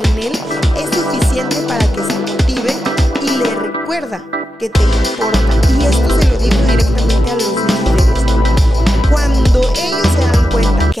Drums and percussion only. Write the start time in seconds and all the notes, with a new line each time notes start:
0.04 kick, snare, closed hi-hat, tambourine
0.21 closed hi-hat, tambourine
0.34 snare, tambourine
0.51 tambourine
0.62 kick, snare, closed hi-hat, tambourine
0.80 tambourine
0.92 snare, tambourine
1.10 tambourine
1.22 kick, snare, closed hi-hat, tambourine
1.39 tambourine
1.51 snare, tambourine
1.68 closed hi-hat, tambourine
1.80 kick, snare, closed hi-hat, tambourine
1.97 tambourine
2.10 snare, tambourine
2.27 closed hi-hat, tambourine
2.39 kick, snare, closed hi-hat, tambourine
2.56 snare, closed hi-hat, tambourine
2.68 snare, tambourine
2.85 snare, closed hi-hat, tambourine
2.97 kick, snare, closed hi-hat, tambourine
3.15 snare, tambourine
3.27 snare, tambourine
3.44 snare, closed hi-hat, tambourine
4.75 kick, closed hi-hat, crash, tambourine
4.93 closed hi-hat, tambourine
5.04 open hi-hat, tambourine
5.21 tambourine
5.34 snare, closed hi-hat, tambourine
5.51 closed hi-hat, tambourine
5.63 kick, snare, tambourine
5.69 snare
5.73 snare
5.80 snare, closed hi-hat, tambourine
5.83 snare
5.89 snare, closed hi-hat, tambourine
6.10 closed hi-hat, tambourine
6.21 kick, snare, open hi-hat, tambourine
6.39 tambourine
6.51 snare, closed hi-hat, tambourine
6.69 closed hi-hat, tambourine
6.80 kick, tambourine
6.98 closed hi-hat, tambourine
7.09 closed hi-hat, tambourine
7.27 closed hi-hat, tambourine
7.39 open hi-hat, tambourine
7.57 tambourine
7.69 snare, closed hi-hat, tambourine
7.86 closed hi-hat, tambourine
7.98 kick, tambourine
8.15 closed hi-hat, tambourine
8.28 closed hi-hat, tambourine
8.45 closed hi-hat, tambourine
8.57 kick, open hi-hat, tambourine
8.74 tambourine
8.87 snare, closed hi-hat, tambourine
9.04 kick, closed hi-hat, tambourine
9.17 tambourine
9.34 tambourine
9.45 kick, closed hi-hat, tambourine
9.63 closed hi-hat, tambourine
9.75 open hi-hat, tambourine
9.93 tambourine
10.04 snare, closed hi-hat, tambourine
10.21 closed hi-hat, tambourine
10.34 kick, snare, tambourine
10.51 closed hi-hat, tambourine
10.63 closed hi-hat, tambourine
10.80 closed hi-hat, tambourine